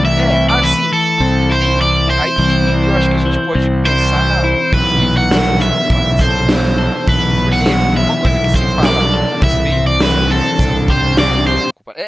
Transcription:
<<
  \new Staff \with { instrumentName = "Overdriven electric guitar" } { \time 4/4 \key a \dorian \tempo 4 = 102 e''8. d''16 b'8 a'4 c''8 d''8 c''8~ | c''2~ c''8 c''4. | b'8. fis''8. e''8 e''8 c''4. | b'8. fis''8. e''8 e''8 c''8 d''4 |
e''8. d''16 b'8 a'4 c''8 d''8 c''8 | }
  \new Staff \with { instrumentName = "Clean electric guitar" } { \time 4/4 \key a \dorian e8 e8 e8 e8 c'8 e'8 e8 e'8 | e8 e8 e8 e8 c'8 e'8 e8 e'8 | e8 b8 e8 b8 e'8 a'8 b8 a'8 | e8 b8 e8 b8 e'8 a'8 b8 a'8 |
e8 c'8 e8 c'8 d'8 g'8 c'8 g'8 | }
  \new Staff \with { instrumentName = "Fingered electric bass" } { \clef bass \time 4/4 \key a \dorian c,4. r8 c,2 | c,2 c,2 | b,,2 b,,2 | b,,2 b,,2 |
c,2 c,2 | }
  \new DrumStaff \with { instrumentName = "Drums" } \drummode { \time 4/4 r4 r4 r4 r4 | r4 r4 r4 r4 | <hho bd>4 <hho sn>4 <hho bd>8 bd8 <hho sn>4 | <hho bd>4 <hho sn>4 <hho bd>8 bd8 <hho sn>4 |
<hho bd>4 <hho sn>4 <hho bd>8 bd8 <hho sn>4 | }
>>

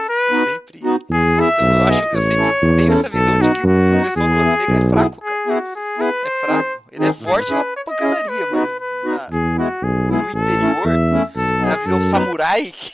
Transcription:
<<
  \new Staff \with { instrumentName = "Trumpet" } { \time 2/4 \key e \major \tempo 4 = 117 b'4 r4 | gis'8 e''4 dis''8 | cis''4. r8 | a'8 fis'8 fis'4 |
gis'4. r8 | gis'8 fis'8 gis'8 b'8 | bis'4 r4 | gis'16 b'8. cis''16 dis''8. |
b'8 b'8 b'8. r16 | gis'8 fis'8 gis'8 gis'8 | a'4 e''8. r16 | a'8 gis'8 a'8 b'8 | }
  \new Staff \with { instrumentName = "Accordion" } { \time 2/4 \key e \major r8 <b dis' fis'>8 r8 <b dis' fis'>8 | r8 <b e' gis'>8 r8 <b e' gis'>8 | r8 <cis' e' a'>8 r8 <cis' e' a'>8 | r8 <b dis' fis'>8 r8 <b dis' fis'>8 |
r8 <b e' gis'>8 r8 <b e' gis'>8 | r8 <b e' gis'>8 r8 <b e' gis'>8 | r8 <dis bis dis' gis'>8 r8 <dis bis dis' gis'>8 | r8 <cis' e' gis'>8 r8 <cis' e' gis'>8 |
r8 <b dis' fis'>8 r8 <b dis' fis'>8 | r8 <gis b e'>8 r8 <gis b e'>8 | r8 <a cis' e'>8 r8 <a cis' e'>8 | r8 <fis b dis'>8 r8 <fis b dis'>8 | }
  \new Staff \with { instrumentName = "Tuba" } { \clef bass \time 2/4 \key e \major r2 | e,4 b,,4 | a,,4 e,4 | b,,4 fis,4 |
e,4 b,,4 | r2 | r2 | r2 |
r2 | e,4 b,,4 | a,,4 e,4 | b,,4 fis,4 | }
>>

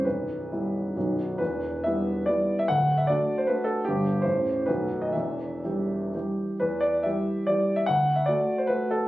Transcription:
<<
  \new Staff \with { instrumentName = "Grand piano" } { \time 3/4 \key e \minor \tempo 4 = 139 b'2~ b'8 r8 | b'4 e''4 d''8. e''16 | fis''8. e''16 d''8. c''16 b'8 a'8 | g'4 c''4 b'8. dis''16 |
e''2 r4 | b'8 d''8 e''4 d''8. e''16 | fis''8. e''16 d''8. c''16 b'8 a'8 | }
  \new Staff \with { instrumentName = "Grand piano" } { \clef bass \time 3/4 \key e \minor <b,,, b,,>4 <g b e'>4 <b,,, b,, fis b dis'>4 | <e,, e,>4 <g b e'>4 <g b e'>4 | <d,, d,>4 <a d' fis'>4 <a d' fis'>4 | <g,, g, g b d'>4 <a,,, a,, e a g'>4 <b,,, b,, dis a fis'>4 |
<e,, e,>4 <e g g'>4 <e g g'>4 | e,4 <e g g'>4 <e g g'>4 | d,4 <a fis'>4 <a fis'>4 | }
>>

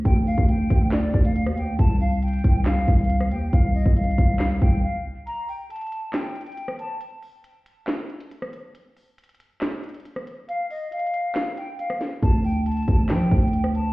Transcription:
<<
  \new Staff \with { instrumentName = "Flute" } { \time 4/4 \key d \phrygian \tempo 4 = 138 g''8 f''8 g''4 d''8. f''8. g''8 | a''8 f''8 g''4 f''8. f''8. g''8 | f''8 ees''8 f''4. g''8 f''8 r8 | bes''8 g''8 a''4 g''8. g''8. a''8 |
r1 | r1 | f''8 ees''8 f''4. g''8 f''8 r8 | a''8 g''8 a''4 g''8. g''8. a''8 | }
  \new Staff \with { instrumentName = "808-style bass" } { \clef bass \time 4/4 \key d \phrygian d,8. d,8. d,4 d,8. ees,16. d,16. | c,4. c,4 c,4 ees,8 | c,8. c,8. c,4 c,8 r4 | r1 |
r1 | r1 | r1 | d,4. d,8 f8 d,4. | }
  \new DrumStaff \with { instrumentName = "Drums" } \drummode { \time 4/4 <hh bd>8 hho16 bd16 hh8 <hh bd>8 <hc hh sn>8 <hh bd>16 hh16 hh16 ss16 hh8 | <hh bd>8 hho8 hh32 hh32 hh32 hh32 <hh bd>8 <hc hh sn>8 <hh bd>32 hh32 hh32 hh32 hh16 ss16 hh8 | <hh bd>8 hho16 bd16 \tuplet 3/2 { hh16 hh16 hh16 <hh bd>16 r16 r16 } <hc hh sn>8 <hh bd>8 r4 | hh8 hho8 hh32 hh32 hh32 hh32 hh8 <hc hh sn>8 hh32 hh32 hh32 hh32 hh16 ss16 hh8 |
hh8 hho8 hh8 hh8 <hc hh sn>8 hh16 hh16 hh16 ss16 hh8 | hh8 hho8 hh32 hh32 hh32 hh32 hh8 <hc hh sn>8 hh32 hh32 hh32 hh32 hh16 ss16 hh8 | hh8 hho8 \tuplet 3/2 { hh16 hh16 hh16 hh16 r16 r16 } <hc hh sn>8 hh8 hh16 ss16 <hh sn>8 | <hh bd>8 hho8 hh32 hh32 hh32 hh32 <hh bd>8 <hc hh sn>8 <hh bd>32 hh32 hh32 hh32 hh16 ss16 hh8 | }
>>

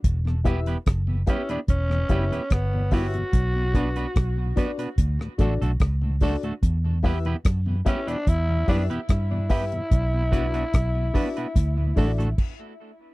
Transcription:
<<
  \new Staff \with { instrumentName = "Upright piano" } { \time 4/4 \key e \dorian \tempo 4 = 73 r8 <e' g' b' e''>16 r8. <e' g' b' e''>16 r8. <e' g' b' e''>16 r8. <e' g' b' e''>16 r16 | r8 <d' fis' b' d''>16 r8. <d' fis' b' d''>16 r8. <d' fis' a' d''>16 r8. <d' fis' a' d''>16 r16 | r8 <e' g' b' e''>16 r8. <e' g' b' e''>16 r8. <e' g' b' e''>16 r8. <e' g' b' e''>16 r16 | r8 <d' fis' b' d''>16 r8. <d' fis' b' d''>16 r8. <d' fis' a' d''>16 r4 r16 | }
  \new Staff \with { instrumentName = "Clean electric guitar" } { \time 4/4 \key e \dorian r8 <b e' g' b'>16 <b e' g' b'>16 r8 <b e' g' b'>16 <b e' g' b'>16 r8 <b e' g' b'>16 <b e' g' b'>16 r8 <b e' g' b'>16 r16 | r8 <b d' fis' b'>16 <b d' fis' b'>16 r8 <b d' fis' b'>16 <b d' fis' b'>16 r8 <a d' fis' a'>16 <a d' fis' a'>16 r8 <a d' fis' a'>16 <a d' fis' a'>16 | r8 <b e' g' b'>16 <b e' g' b'>16 r8 <b e' g' b'>16 <b e' g' b'>16 r8 <b e' g' b'>16 <b e' g' b'>16 r8 <b e' g' b'>16 r16 | r8 <b d' fis' b'>16 <b d' fis' b'>16 r8 <b d' fis' b'>16 <b d' fis' b'>16 r8 <a d' fis' a'>16 <a d' fis' a'>16 r4 | }
  \new Staff \with { instrumentName = "Tenor saxophone" } { \time 4/4 \key e \dorian r4. cis'16 d'16 cis'4 b8 fis'8~ | fis'4. r2 r8 | r4. cis'16 d'16 e'8 d'8 e'4~ | e'2. r4 | }
  \new Staff \with { instrumentName = "Tonewheel organ" } { \clef bass \time 4/4 \key e \dorian << { r8 <g b e'>8 r8 <g b e'>8 r8 <g b e'>8 r8 <g b e'>8 | r8 <fis b d'>8 r8 <fis b d'>8 r8 <fis a d'>8 r8 <fis a d'>8 | r8 <g b e'>8 r8 <g b e'>8 r8 <g b e'>8 r8 <g b e'>8 | r8 <fis b d'>8 r8 <fis b d'>8 r8 <fis a d'>8 r4 | } \\ { r16 <e, b,>16 r16 <e, b,>16 r16 <e, b,>16 r16 <e, b,>16 r16 <e, b,>16 r16 <e, b,>16 r16 <e, b,>16 r16 <e, b,>16 | r16 b,16 r16 b,16 r16 b,16 r16 b,16 r16 <d, a,>16 r16 <d, a,>16 r16 <d, a,>16 r16 <d, a,>16 | r16 <e, b,>16 r16 <e, b,>16 r16 <e, b,>16 r16 <e, b,>16 r16 <e, b,>16 r16 <e, b,>16 r16 <e, b,>16 r16 <e, b,>16 | r16 b,16 r16 b,16 r16 b,16 r16 b,16 r16 <d, a,>16 r16 <d, a,>16 r4 | } >> }
  \new Staff \with { instrumentName = "Fingered electric bass" } { \clef bass \time 4/4 \key e \dorian e,,4 fis,,8 r8 e,,8 fis,,16 r16 g,,4 | b,,4 b,,8 r8 d,16 r16 a,,16 b,,16 cis,8. r16 | e,4 fis,8 r8 e,8 fis,16 r16 g,4 | b,,4 b,,8 r8 d,8 a,,8 r4 | }
  \new DrumStaff \with { instrumentName = "Drums" } \drummode { \time 4/4 <hh bd>16 ss16 <hh bd>16 hh16 <hh bd ss>8 <hh bd>16 hh16 <hh bd>16 ss16 <hh bd>16 hh16 <hh bd ss>8 <hho bd>16 hh16 | <hh bd>8 <hh bd>16 hh16 <hh bd ss>8 <hh bd>16 hh16 <hh bd>16 ss16 <hh bd>16 hh16 <hh bd ss>8 <hho bd>16 hh16 | <hh bd>8 <hho bd>16 hh16 <hh bd ss>8 <hh bd>16 hh16 <hh bd>8 <hho bd>16 hh16 <hh bd ss>8 <hho bd>16 hh16 | <hh bd>8 <hh bd>16 hh16 <hh bd ss>8 <hho bd>16 hh16 <hh bd>8 <hho bd>16 hh16 <cymc bd>4 | }
>>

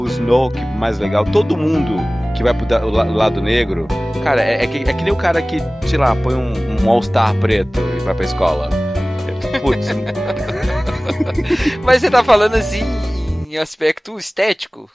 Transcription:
<<
  \new Staff \with { instrumentName = "Grand piano" } { \time 4/4 \key b \phrygian \tempo 4 = 125 b'4 fis''4 e''4. fis''8 | g''8 f''2 r4. | a''4 g''4 a''4 fis''8 e''8~ | e''4. r2 r8 |
b'4 fis''4 d''8 e''4 ees''8~ | ees''4 d''8 ees''2 r8 | \key e \minor r4. fis''8 d''8 e''8 r4 | }
  \new Staff \with { instrumentName = "Violin" } { \time 4/4 \key b \phrygian r1 | r1 | e''4 e''4 e''4 c''8 c''8~ | c''4. r2 r8 |
fis'4 d''4 b'8 b'4 c''8~ | c''4 aes'8 b'2 r8 | \key e \minor r1 | }
  \new Staff \with { instrumentName = "Nylon-string guitar" } { \time 4/4 \key b \phrygian << { <e b d'>8 r8 <e b d'>4 r8 <e b d'>4 <f a d'>8~ | <f a d'>4 <f a d'>4 <gis d' f'>8 <gis d' f'>4. | <c' g' b'>8 <c' g' b'>4 <c' g' b'>4. <c' g' b'>8 r8 | <bes e' fis'>8 <bes e' fis'>4 <bes e' fis'>4. <bes e' fis'>8 r8 |
<a d' fis'>8 r8 <a d' fis'>4 r8 <a d' fis'>4 <fis' c''>8~ | <fis' c''>4 <d' ges' c''>4 <a dis' fis'>8 <a dis' fis'>4. | \key e \minor <a d' g'>8 r8 <a d' g'>4. <a d' g'>4. | } \\ { c2 g,2 | b,2 e2 | a2 e2 | c2 g2 |
b,2 fis2 | aes2 b,2 | e2 b,2 | } >> }
  \new Staff \with { instrumentName = "Upright bass" } { \clef bass \time 4/4 \key b \phrygian c,2 g,8 g,4 c,16 r16 | b,,2 e,8 b,,4 b,,16 r16 | a,,2 e,8 e,4 b,,16 r16 | c,2 g,8 g,4 c,16 r16 |
b,,2 fis,8 fis,4 a,,16 r16 | aes,,2 b,,8 fis,4 b,,16 r16 | \key e \minor e,8 e,4. b,,4. e,8 | }
  \new DrumStaff \with { instrumentName = "Drums" } \drummode { \time 4/4 r4 r4 r4 r4 | r4 r4 r4 r4 | <hh bd ss>8 hh8 hh8 <hh bd ss>8 <hh bd>8 hh8 <hh ss>8 <hh bd>8 | <hh bd>8 <hh ss>8 hh8 <hh bd>8 <hh bd ss>8 hh8 hh8 <hh bd>8 |
<hh bd ss>8 hh8 hh8 <hh bd ss>8 <hh bd>8 hh8 <hh ss>8 <hh bd>8 | <hh bd>8 <hh ss>8 hh8 <hh bd>8 <hh bd ss>8 hh8 hh8 <hh bd>8 | <hh bd ss>8 hh8 hh8 <hh bd ss>8 <hh bd>8 hh8 <hh ss>8 <hh bd>8 | }
>>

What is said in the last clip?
O Snoke, mais legal. Todo mundo que vai pro lado negro. Cara, é, é, que, é que nem o cara que, sei lá, põe um, um All-Star preto e vai pra escola. Putz. Mas você tá falando assim em aspecto estético?